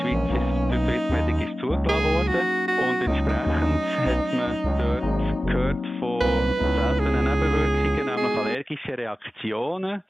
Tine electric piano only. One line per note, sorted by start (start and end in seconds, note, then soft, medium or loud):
0.00 0.33 E3 medium
0.00 0.33 G#3 medium
0.00 0.29 A#3 medium
0.00 0.31 C#4 medium
0.28 1.44 F#3 medium
0.28 1.45 A#3 medium
0.28 1.45 C#4 medium
0.28 1.46 D#4 medium
1.86 3.02 F#3 medium
1.86 3.02 A#3 medium
1.86 3.03 C#4 medium
1.86 3.03 D#4 medium
3.43 4.59 F#3 medium
3.43 4.59 A3 medium
3.43 4.60 C#4 medium
3.43 4.61 D#4 medium
5.00 6.16 F#3 medium
5.00 6.17 A#3 medium
5.00 6.17 C4 medium
5.00 6.18 D#4 medium
6.57 7.73 G#3 medium
6.57 7.74 B3 medium
6.57 7.74 D#4 medium
6.57 7.75 E4 medium
8.15 8.55 G#3 medium
8.15 8.55 B3 medium
8.15 8.55 F#4 medium
8.15 8.55 D#5 medium